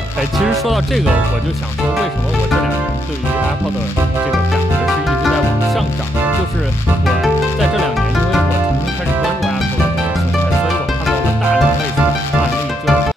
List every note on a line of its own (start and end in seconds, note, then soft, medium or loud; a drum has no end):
0.00 0.55 A1 medium
0.00 0.49 D5 medium
0.00 1.47 E5 medium
0.15 0.22 C#4 medium
0.15 0.22 E4 medium
0.15 0.22 A4 medium
0.33 0.59 C#4 medium
0.33 0.59 E4 medium
0.33 0.59 G4 medium
0.33 high conga medium
0.33 short guiro medium
0.52 short guiro medium
0.70 0.84 C#2 loud
0.70 long guiro medium
0.88 1.03 C#2 medium
1.06 1.35 A1 medium
1.06 1.25 C#4 medium
1.06 1.26 E4 medium
1.06 1.25 A4 medium
1.06 1.23 A5 medium
1.06 high conga medium
1.06 low conga medium
1.06 short guiro medium
1.24 1.42 D5 medium
1.24 short guiro medium
1.42 2.00 D2 loud
1.42 long guiro medium
1.78 2.05 D4 medium
1.78 2.05 F4 medium
1.78 2.33 A4 medium
1.78 2.05 A4 medium
1.78 high conga medium
1.78 short guiro medium
1.96 4.00 G4 medium
1.96 short guiro medium
2.15 2.44 A1 medium
2.15 long guiro medium
2.33 4.24 A4 medium
2.33 high conga medium
2.51 2.81 D2 medium
2.51 4.93 D4 medium
2.51 2.58 D4 medium
2.51 4.70 F4 medium
2.51 2.58 F4 medium
2.51 2.58 A4 medium
2.51 high conga medium
2.51 short guiro medium
2.70 2.88 D4 medium
2.70 2.88 F4 medium
2.70 2.89 C5 medium
2.70 short guiro medium
2.88 3.46 C2 loud
2.88 long guiro medium
3.23 3.50 C4 medium
3.23 3.50 E4 medium
3.23 3.50 G4 medium
3.23 high conga medium
3.23 short guiro medium
3.42 low conga medium
3.42 short guiro medium
3.60 3.90 G2 medium
3.60 long guiro medium
3.79 high conga medium
3.96 4.26 C2 medium
3.96 4.03 C4 medium
3.96 4.03 E4 medium
3.96 4.03 G4 loud
3.96 high conga medium
3.96 low conga medium
3.96 short guiro medium
4.14 4.33 C4 medium
4.14 4.33 E4 medium
4.14 4.33 G4 medium
4.14 short guiro medium
4.33 4.91 F2 loud
4.33 4.88 G4 medium
4.33 long guiro medium
4.52 6.42 A4 loud
4.70 4.95 C4 medium
4.70 4.95 F4 medium
4.70 4.95 A4 medium
4.70 high conga medium
4.70 short guiro medium
4.88 6.92 G4 medium
4.88 short guiro medium
5.06 5.35 C2 medium
5.06 5.25 F4 medium
5.06 long guiro medium
5.24 7.67 D4 medium
5.24 7.44 F4 loud
5.24 high conga medium
5.42 5.72 A2 medium
5.42 5.48 C4 medium
5.42 5.49 F4 medium
5.42 5.49 C5 medium
5.42 high conga medium
5.42 short guiro medium
5.60 5.79 C4 medium
5.60 5.79 F4 medium
5.60 5.79 A4 medium
5.60 short guiro medium
5.79 6.37 D2 medium
5.79 long guiro medium
6.15 6.40 D4 medium
6.15 6.41 F4 medium
6.15 6.41 A4 loud
6.15 high conga medium
6.15 short guiro medium
6.33 low conga medium
6.33 short guiro medium
6.51 6.81 A1 medium
6.51 long guiro medium
6.69 high conga medium
6.87 7.17 F2 medium
6.87 6.94 D4 medium
6.87 6.94 F4 medium
6.87 6.94 A4 medium
6.87 high conga medium
6.87 low conga medium
6.87 short guiro medium
7.05 7.25 D4 medium
7.05 7.25 F4 medium
7.05 7.96 G4 loud
7.05 7.25 G4 medium
7.05 short guiro medium
7.23 7.82 D2 loud
7.23 7.78 A4 loud
7.23 long guiro medium
7.42 9.14 C5 loud
7.60 7.86 D4 medium
7.60 7.86 F4 medium
7.60 7.86 A4 medium
7.60 high conga medium
7.60 short guiro medium
7.78 9.49 A4 medium
7.78 short guiro medium
7.96 8.26 A1 medium
7.96 9.49 G4 medium
7.96 long guiro medium
8.15 8.33 F4 medium
8.15 high conga medium
8.32 8.62 F2 medium
8.32 10.76 D4 medium
8.32 8.40 D4 medium
8.32 8.40 F4 medium
8.32 10.52 F4 medium
8.32 8.40 C5 medium
8.32 high conga medium
8.32 short guiro medium
8.51 8.70 D4 medium
8.51 8.70 F4 medium
8.51 8.70 A4 medium
8.51 short guiro medium
8.69 9.28 C2 loud
8.69 long guiro medium
8.87 9.49 G5 loud
9.05 9.32 C4 medium
9.05 9.32 E4 medium
9.05 9.32 G4 medium
9.05 high conga medium
9.05 short guiro medium
9.23 9.49 A5 medium
9.23 short guiro medium
9.42 9.71 G2 medium
9.42 9.67 G#5 loud
9.42 long guiro medium
9.60 9.97 G5 loud
9.60 high conga medium
9.78 10.08 E2 medium
9.78 9.85 C4 medium
9.78 9.85 E4 medium
9.78 9.86 G4 medium
9.78 10.33 D5 medium
9.78 high conga medium
9.78 low conga medium
9.78 short guiro medium
9.96 10.15 C4 medium
9.96 10.15 E4 medium
9.96 10.15 A4 medium
9.96 11.32 G5 medium
9.96 short guiro medium
10.15 10.73 F2 loud
10.15 10.52 F5 medium
10.15 long guiro medium
10.34 10.70 D5 medium
10.51 10.77 C4 medium
10.51 10.77 F4 medium
10.51 10.77 A4 medium
10.51 11.96 F5 medium
10.51 high conga loud
10.51 short guiro medium
10.69 12.30 D5 medium
10.69 short guiro medium
10.88 11.17 C2 loud
10.88 12.60 C5 loud
10.88 long guiro medium
11.06 12.87 F4 loud
11.06 12.97 A4 loud
11.06 high conga medium
11.24 11.53 A2 loud
11.24 11.31 C4 medium
11.24 11.31 F4 medium
11.24 11.31 A4 medium
11.24 high conga medium
11.24 short guiro medium
11.43 11.61 C4 medium
11.43 11.59 F4 medium
11.43 11.61 C5 loud
11.43 short guiro medium
11.61 11.74 D2 loud
11.61 11.73 D4 loud
11.61 11.72 F4 loud
11.61 11.72 A4 medium
11.61 12.87 A5 loud
11.61 high conga loud
11.61 long guiro loud
11.80 12.15 G5 medium
11.97 12.11 D2 loud
11.97 12.09 D4 loud
11.97 12.09 F4 loud
11.97 12.09 A4 loud
11.97 12.33 F5 medium
11.97 high conga loud
11.97 long guiro loud
12.15 13.12 G5 medium
12.33 12.47 D2 loud
12.33 12.45 D4 medium
12.33 12.45 F4 loud
12.33 12.45 A4 medium
12.33 13.12 F5 medium
12.33 high conga loud
12.52 12.87 D5 medium
12.69 13.12 C5 medium
12.87 13.02 D2 loud
12.87 12.99 D4 loud
12.87 13.12 F4 medium
12.87 12.99 F4 loud
12.87 13.00 A4 loud
12.87 13.12 D5 loud
12.87 high conga loud
12.87 long guiro loud
13.06 13.12 D2 medium
13.06 13.12 A4 medium
13.06 high conga soft
13.06 long guiro medium